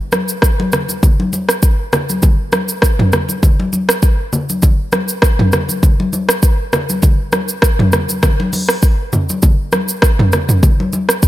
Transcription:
0.12 cross-stick, high conga, shaker
0.28 shaker
0.42 kick, cross-stick, shaker
0.60 high conga
0.72 cross-stick, low conga, shaker
0.89 high conga, shaker
1.03 kick, low conga, shaker
1.20 high conga
1.33 high conga, shaker
1.49 cross-stick, shaker
1.62 kick, shaker
1.93 cross-stick, low conga, shaker
2.09 high conga, shaker
2.22 kick, low conga, shaker
2.52 cross-stick, high conga, shaker
2.69 shaker
2.82 kick, cross-stick, shaker
2.99 mid tom, high conga
3.12 cross-stick, low conga, shaker
3.29 high conga, shaker
3.43 kick, low conga, shaker
3.60 high conga
3.73 high conga, shaker
3.89 cross-stick, shaker
4.02 kick, shaker
4.33 low conga, shaker
4.49 high conga, shaker
4.62 kick, low conga, shaker
4.92 cross-stick, high conga, shaker
5.08 shaker
5.22 kick, cross-stick, shaker
5.39 mid tom, high conga
5.52 cross-stick, low conga, shaker
5.69 high conga, shaker
5.83 kick, low conga, shaker
6.00 high conga
6.13 high conga, shaker
6.29 cross-stick, shaker
6.43 kick, shaker
6.73 cross-stick, low conga, shaker
6.89 high conga, shaker
7.02 kick, low conga, shaker
7.32 cross-stick, high conga, shaker
7.49 shaker
7.62 kick, cross-stick, shaker
7.79 mid tom, high conga
7.92 cross-stick, low conga, shaker
8.09 high conga, shaker
8.23 kick, cross-stick, low conga, shaker
8.40 high conga
8.53 open hi-hat, high conga, shaker
8.69 cross-stick, shaker
8.82 kick, shaker
9.13 mid tom, low conga, shaker
9.29 high conga, shaker
9.42 kick, low conga, shaker
9.72 cross-stick, high conga, shaker
9.88 shaker
10.02 kick, cross-stick, shaker
10.19 mid tom, high conga
10.32 cross-stick, low conga, shaker
10.49 mid tom, high conga, shaker
10.63 kick, low conga, shaker
10.80 high conga
10.93 high conga, shaker
11.09 cross-stick, shaker
11.23 kick, shaker

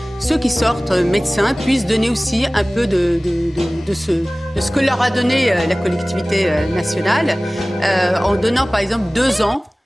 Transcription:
Already playing: B1 G4
0.23 B3, kick, snare, ride
0.55 C2 C3 D#3 G3 A#3 D4 D#4 G4, kick, ride
0.90 C4, ride
1.20 F#4 G4
1.24 ride
1.57 D2 C3 G3 A#3 C4 D#4, snare, ride
1.90 G4, ride
2.23 C4, kick, ride
2.57 C2 G3, kick, ride
2.90 ride
3.24 snare, ride
3.57 D#2 C3 G3 A#3 D#4, snare, ride
3.90 ride
4.24 C5, snare, ride
4.56 G2 F3 G3 G#3 B3 F4 G#4 B4, kick, ride
4.90 ride
5.20 E5, ride
5.25 F5
5.57 F2 G3 B3 F4 G#4, snare, ride
5.91 ride
6.24 G5, ride
6.55 G#2 F#5 G5, kick, ride
6.91 ride
7.25 snare, ride
7.58 G2 G3 B3 F4 G#4, snare, ride
7.92 ride
8.25 kick, snare, ride
8.58 C2 C3 G3 A#3 D#4 G4 C5, kick, ride
8.92 ride
9.26 D#5, ride

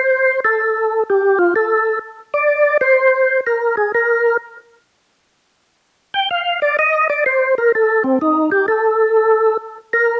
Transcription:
Already playing: C5
0.45 A4
1.10 G4
1.39 F4
1.56 A4
2.34 D5
2.81 C5
3.47 A#4
3.77 G#4
3.95 A#4
6.14 G5
6.31 F5
6.62 D5
6.79 D#5
7.10 D5
7.26 C5
7.58 A#4
7.75 A4
8.04 C4
8.21 D#4
8.52 G4
8.68 A4
9.93 A#4

